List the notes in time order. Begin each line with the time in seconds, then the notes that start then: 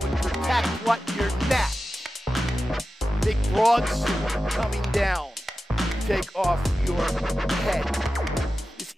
Already playing: C#2 C#4 G#4 B4 D#5 E5
0.01 closed hi-hat
0.13 C#2, kick
0.23 closed hi-hat, ride
0.34 D#2, finger snap
0.44 closed hi-hat
0.65 snare, clap, closed hi-hat, ride
0.87 snare, closed hi-hat
1.08 snare, closed hi-hat, ride
1.20 B1, snare
1.30 closed hi-hat
1.41 C#2, snare
1.51 G#1, kick, closed hi-hat, crash, ride
1.73 closed hi-hat
1.94 closed hi-hat, ride
2.06 finger snap
2.15 closed hi-hat
2.27 B1
2.37 snare, clap, closed hi-hat, ride
2.49 finger snap
2.58 closed hi-hat
2.70 G#1
2.80 closed hi-hat, ride
3.01 G#1, closed hi-hat
3.23 kick, closed hi-hat, ride
3.44 G#1, closed hi-hat
3.56 snare
3.65 closed hi-hat, ride
3.77 G#1
3.87 closed hi-hat
4.08 snare, clap, closed hi-hat, ride
4.30 closed hi-hat
4.51 closed hi-hat, ride
4.63 B1, finger snap
4.73 closed hi-hat
4.84 finger snap
4.94 F#1, kick, closed hi-hat, ride
5.15 closed hi-hat
5.37 closed hi-hat, ride
5.49 finger snap
5.58 closed hi-hat
5.70 A1
5.80 snare, clap, closed hi-hat, ride
5.91 finger snap
6.01 closed hi-hat
6.13 F#1
6.23 closed hi-hat, ride
6.44 F#1, closed hi-hat
6.65 kick, closed hi-hat, ride
6.87 F#1, closed hi-hat
6.98 F#1, snare
7.08 closed hi-hat, ride
7.20 F#1
7.30 closed hi-hat
7.51 snare, clap, closed hi-hat, ride
7.72 closed hi-hat
7.84 C#2
7.94 closed hi-hat, ride
8.06 C#2, finger snap
8.15 closed hi-hat, zap
8.27 F#1, finger snap
8.37 A1, kick, closed hi-hat, ride
8.58 closed hi-hat
8.80 closed hi-hat, ride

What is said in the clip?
would protect what your neck from the big broadsword coming down to take off your head it's